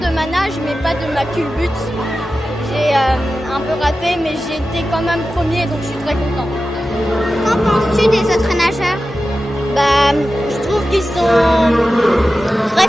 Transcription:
0.03 double bass section A1, cello section A2, french horn section C#4, viola section A4, violin section C#5 E5, taiko
0.41 viola section A4, violin section C#5 E5
0.79 double bass section A1, cello section A2, viola section A4, violin section C#5 E5, taiko
1.16 french horn section G#4, viola section A4, violin section C#5 E5
1.56 double bass section A1, cello section A2, french horn section A4, viola section A4, violin section C#5 E5, taiko
1.94 viola section A4, violin section C#5 E5
2.31 double bass section A1, cello section A2, viola section A4, violin section C#5 E5, taiko
2.70 viola section A4, violin section C#5 E5
3.06 double bass section A1, cello section A2, french horn section F#4, viola section A4, violin section C#5 E5, taiko
3.46 viola section A4, violin section C#5 E5
3.83 double bass section A1, cello section A2, viola section A4, violin section C#5 E5, taiko
4.21 french horn section E4, viola section A4, violin section C#5 E5
4.59 double bass section A1, cello section A2, french horn section E4, viola section A4, violin section C#5 E5, taiko
4.97 viola section A4, violin section C#5 E5
5.34 double bass section A1, cello section A2, french horn section C#4, viola section A4, violin section C#5 E5, taiko
5.72 viola section A4, violin section C#5 E5
6.11 double bass section C#2, cello section C#2, french horn section F4, viola section G#4, violin section C#5 F5, taiko
6.49 viola section G#4, violin section C#5 F5
6.86 double bass section C#2, cello section C#2, viola section G#4, violin section C#5 F5, taiko
7.24 viola section G#4, violin section C#5 F5
7.62 cello section C#2, double bass section C#2, viola section G#4, french horn section A#4, violin section C#5 F5, taiko
8.00 viola section G#4, violin section C#5 F5
8.38 cello section C#2, double bass section C#2, viola section G#4, violin section C#5 F5, taiko
8.77 viola section G#4, violin section C#5 F5
9.14 double bass section C#2, cello section C#2, french horn section G#4, viola section G#4, violin section C#5 F5, taiko
9.52 viola section G#4, violin section C#5 F5
9.90 double bass section C#2, cello section C#2, viola section G#4, violin section C#5 F5, taiko
10.28 viola section G#4, violin section C#5 F5
10.65 double bass section C#2, cello section C#2, french horn section F4, viola section G#4, violin section C#5 F5, taiko
11.04 viola section G#4, violin section C#5 F5
11.41 double bass section C#2, cello section C#2, viola section G#4, violin section C#5 F5, taiko
11.79 viola section G#4, violin section C#5 F5
12.17 double bass section E1, cello section E2, french horn section G#3, viola section G#4, violin section B4 E5, taiko

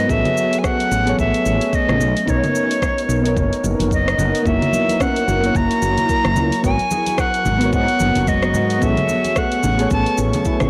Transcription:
Already playing: ambient pad F#3, synth keys B3 F#4 A#4 C#5 D#5 F#5, flute D#5
0.07 fretless electric bass A1, ambient pad A3 C#4, synth keys B3 G#4, flute E5, kick, cabasa
0.11 synth keys A4 C#5
0.25 open hi-hat, low conga, cabasa
0.37 cabasa
0.53 open hi-hat, cabasa
0.59 flute G#5
0.64 flute F#5, kick, cross-stick, cabasa
0.80 open hi-hat, cabasa
0.91 fretless electric bass A1, cabasa
1.06 synth keys B3 G#4 A4 C#5, open hi-hat, cabasa
1.19 fretless electric bass A1, flute E5, kick, cabasa
1.34 open hi-hat, cabasa
1.46 fretless electric bass A1, cabasa
1.61 open hi-hat, cabasa
1.73 flute D#5, kick, cabasa
1.88 fretless electric bass A1, cross-stick, low conga, cabasa
2.00 fretless electric bass B1, ambient pad B3 D#4 A#4, cabasa
2.17 open hi-hat, cabasa
2.26 fretless electric bass B1, synth keys B3 D#4 A#4 C#5, flute C#5, kick, cabasa
2.44 open hi-hat, low conga, cabasa
2.55 cabasa
2.71 open hi-hat, cabasa
2.82 kick, cross-stick, cabasa
2.98 open hi-hat, cabasa
3.09 fretless electric bass B1, cabasa
3.21 synth keys B3 D#4
3.26 synth keys A#4 C#5, open hi-hat, cabasa
3.37 fretless electric bass F#1, kick, cabasa
3.53 open hi-hat, cabasa
3.64 fretless electric bass F#1, cabasa
3.79 fretless electric bass F#1, open hi-hat, cabasa
3.91 flute D#5, kick, cabasa
4.05 synth keys B3 D#4 A#4 D#5, cross-stick, open hi-hat, cabasa
4.17 fretless electric bass F#1, synth keys B3 D#4 A#4 F#5, low conga, cabasa
4.35 open hi-hat, cabasa
4.43 fretless electric bass F#1, ambient pad F#3 E4 A#4, synth keys A#3 E4, synth pluck A#3, flute E5, synth texture C#6, kick, cabasa
4.47 synth keys F#4 C#5
4.62 open hi-hat, low conga, cabasa
4.73 high conga, cabasa
4.89 open hi-hat, high conga, cabasa
5.00 synth pluck C#4, flute F#5, kick, cross-stick, cabasa
5.16 open hi-hat, cabasa
5.27 fretless electric bass F#1, synth pluck F#4, low conga, cabasa
5.43 synth keys A#3 E4 F#4 C#5, open hi-hat, cabasa
5.55 fretless electric bass F#1, flute A#5, kick, cabasa
5.71 open hi-hat, cabasa
5.82 fretless electric bass F#1, synth pluck F#4, cabasa
5.98 open hi-hat, low conga, cabasa
6.09 synth pluck A#4, kick, cabasa
6.25 fretless electric bass F#1, cross-stick, low conga, cabasa
6.36 fretless electric bass C#2, low conga, cabasa
6.52 open hi-hat, cabasa
6.63 fretless electric bass G#1, ambient pad F#3 B3 F#4, synth keys B3 F#4 A#4 C#5, synth pluck B3, flute G#5, kick, cabasa
6.79 open hi-hat, cabasa
6.91 synth pluck G#4, high conga, cabasa
7.06 open hi-hat, high conga, cabasa
7.18 flute F#5, kick, cross-stick, cabasa
7.34 open hi-hat, cabasa
7.45 fretless electric bass G#1, synth pluck G#3, low conga, cabasa
7.58 synth keys B3 F#4, open hi-hat, cabasa
7.63 synth keys A#4 C#5
7.73 fretless electric bass G#2, synth pluck B3, flute F#5, kick, cabasa
7.88 open hi-hat, cabasa
8.00 fretless electric bass F#1, high conga, cabasa
8.15 fretless electric bass F#1, open hi-hat, low conga, cabasa
8.27 synth pluck G#3, flute D#5, kick, cabasa
8.42 synth keys B3 F#4 A#4 D#5, cross-stick, cabasa
8.53 fretless electric bass G#2, synth keys B3 F#4 A#4 F#5, synth pluck B3, low conga, cabasa
8.70 open hi-hat, cabasa
8.79 fretless electric bass A1, synth pluck G#3, ambient pad A3 C#4, synth keys B3 G#4, kick, cabasa
8.83 synth keys A4 C#5, flute E5
8.97 open hi-hat, low conga, cabasa
9.09 high conga, cabasa
9.25 open hi-hat, high conga, cabasa
9.36 synth pluck A3, flute F#5, kick, cross-stick, cabasa
9.52 open hi-hat, cabasa
9.63 fretless electric bass A1, synth pluck C#4, low conga, cabasa
9.78 synth keys B3 G#4 A4 C#5, open hi-hat, cabasa
9.90 fretless electric bass A1, flute A5, kick, cabasa
10.06 open hi-hat, cabasa
10.18 fretless electric bass A1, synth pluck C#4, cabasa
10.33 open hi-hat, low conga, cabasa
10.45 synth pluck E4, kick, cabasa
10.60 fretless electric bass A1, cross-stick, low conga, cabasa

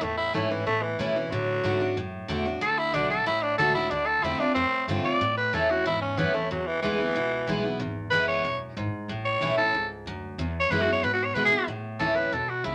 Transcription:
0.01 upright bass E2, steel-string acoustic guitar A2, tenor saxophone A3
0.17 tenor saxophone E4
0.33 upright bass G#2, steel-string acoustic guitar E3 A3 C#4 E4, tenor saxophone A3
0.50 tenor saxophone E3, steel-string acoustic guitar C#4 E4
0.66 steel-string acoustic guitar E2, upright bass A2, tenor saxophone A3
0.82 tenor saxophone E3
0.99 upright bass B2, steel-string acoustic guitar E3 A3 C#4 E4
1.15 tenor saxophone E3, steel-string acoustic guitar C#4 E4
1.31 upright bass A2, steel-string acoustic guitar D3, tenor saxophone F#3
1.64 upright bass G#2, steel-string acoustic guitar D3 A3 D4 F#4
1.80 steel-string acoustic guitar D4 F#4
1.96 upright bass F#2, steel-string acoustic guitar A2
2.28 upright bass E2, steel-string acoustic guitar D3 A3 D4 F#4
2.45 steel-string acoustic guitar D4 F#4
2.61 upright bass D2, steel-string acoustic guitar D3, tenor saxophone A4
2.78 tenor saxophone E4
2.93 upright bass B1, steel-string acoustic guitar D3 A3 D4 F#4, tenor saxophone D4
3.10 steel-string acoustic guitar D4 F#4, tenor saxophone A4
3.26 upright bass A1, steel-string acoustic guitar A2, tenor saxophone E4
3.42 tenor saxophone D4
3.58 upright bass C#2, steel-string acoustic guitar D3 A3 D4 F#4, tenor saxophone A4
3.74 steel-string acoustic guitar D4 F#4, tenor saxophone E4
3.90 upright bass D2, steel-string acoustic guitar D3, tenor saxophone D4
4.06 tenor saxophone A4
4.23 upright bass E2, steel-string acoustic guitar D3 A3 C4 F4, tenor saxophone E4
4.39 steel-string acoustic guitar C4 F4, tenor saxophone D4, muted upright bass stroke
4.55 upright bass F2, steel-string acoustic guitar A2, tenor saxophone C4
4.88 upright bass G2, steel-string acoustic guitar D3 A3 C4 F4
5.04 steel-string acoustic guitar C4 F4, tenor saxophone D5, muted upright bass stroke
5.21 upright bass A2, steel-string acoustic guitar A2
5.37 tenor saxophone B4
5.53 upright bass E2, steel-string acoustic guitar E3 A3 C#4 E4, tenor saxophone A4
5.69 steel-string acoustic guitar C#4 E4, tenor saxophone F#4
5.85 steel-string acoustic guitar E2, upright bass G#2, tenor saxophone E4
6.01 tenor saxophone C#4
6.17 upright bass F#2, steel-string acoustic guitar E3 A3 C#4 E4, tenor saxophone B3
6.34 tenor saxophone A3, steel-string acoustic guitar C#4 E4, muted upright bass stroke
6.51 upright bass E2, steel-string acoustic guitar E2, tenor saxophone F#3
6.67 tenor saxophone E3
6.82 upright bass D2, tenor saxophone E3, steel-string acoustic guitar E3 G#3 B3 E4
6.99 steel-string acoustic guitar B3 E4
7.15 upright bass C#2, steel-string acoustic guitar B2
7.47 upright bass B1, steel-string acoustic guitar E3 G#3 B3 E4
7.64 steel-string acoustic guitar B3 E4
7.80 upright bass G#1, steel-string acoustic guitar E2
8.10 upright bass F#1, steel-string acoustic guitar E3 G#3 B3 E4, tenor saxophone B4
8.28 tenor saxophone C#5
8.44 upright bass E1, steel-string acoustic guitar F#2
8.77 upright bass G#1, steel-string acoustic guitar G#2
8.92 muted upright bass stroke
9.08 upright bass A1, steel-string acoustic guitar A2
9.25 tenor saxophone C#5
9.41 upright bass B1, steel-string acoustic guitar E3 A3 C#4 E4
9.58 steel-string acoustic guitar C#4 E4, tenor saxophone A4, muted upright bass stroke
9.73 upright bass C#2, steel-string acoustic guitar G#2
10.06 upright bass D2, steel-string acoustic guitar F#2
10.38 upright bass E2, steel-string acoustic guitar E2
10.60 tenor saxophone C#5
10.70 upright bass F#2, steel-string acoustic guitar E3 G#3 B3 E4, tenor saxophone B4
10.81 tenor saxophone F#4
10.87 steel-string acoustic guitar B3 E4
10.93 tenor saxophone C#5
11.03 upright bass G#2, steel-string acoustic guitar B2, tenor saxophone B4
11.13 tenor saxophone F#4
11.24 tenor saxophone C#5
11.34 upright bass B2, steel-string acoustic guitar E3 G#3 B3 E4, tenor saxophone B4
11.45 tenor saxophone G#4
11.51 steel-string acoustic guitar B3 E4
11.67 upright bass A2, steel-string acoustic guitar A2
11.99 upright bass D2, steel-string acoustic guitar E3 A3 C#4 E4, tenor saxophone A4
12.15 steel-string acoustic guitar C#4 E4, tenor saxophone B4
12.32 upright bass E2, steel-string acoustic guitar B2, tenor saxophone A4
12.48 tenor saxophone F#4, muted upright bass stroke
12.64 upright bass C#2, steel-string acoustic guitar C#3, tenor saxophone E4

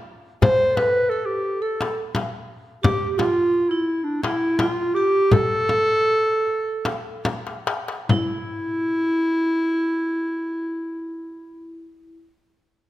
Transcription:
0.42 clarinet C5, vibraphone C5, darbuka dum, frame drum
0.70 vibraphone A4
0.77 clarinet B4, vibraphone B4, darbuka tek, frame drum
1.10 clarinet A4, vibraphone A4, darbuka ka
1.26 clarinet G4
1.62 clarinet A4, vibraphone A4
1.81 darbuka tek, frame drum
2.15 darbuka tek, frame drum
2.83 vibraphone G4, clarinet G4, frame drum, darbuka dum
3.11 clarinet G4
3.17 clarinet F4, vibraphone F4, darbuka tek, frame drum
3.54 darbuka ka
3.69 clarinet E4, vibraphone E4
4.04 clarinet D4
4.22 clarinet E4, vibraphone E4, darbuka tek, frame drum
4.58 clarinet F4, vibraphone F4, darbuka tek, frame drum
4.94 clarinet G4, vibraphone G4
5.32 clarinet A4, vibraphone A4, frame drum, darbuka dum
5.69 frame drum
6.47 darbuka ka
6.85 darbuka tek, frame drum
7.25 darbuka tek, frame drum
7.47 darbuka ka
7.67 darbuka tek
7.88 darbuka ka
8.09 clarinet E4, vibraphone E4, frame drum, darbuka dum

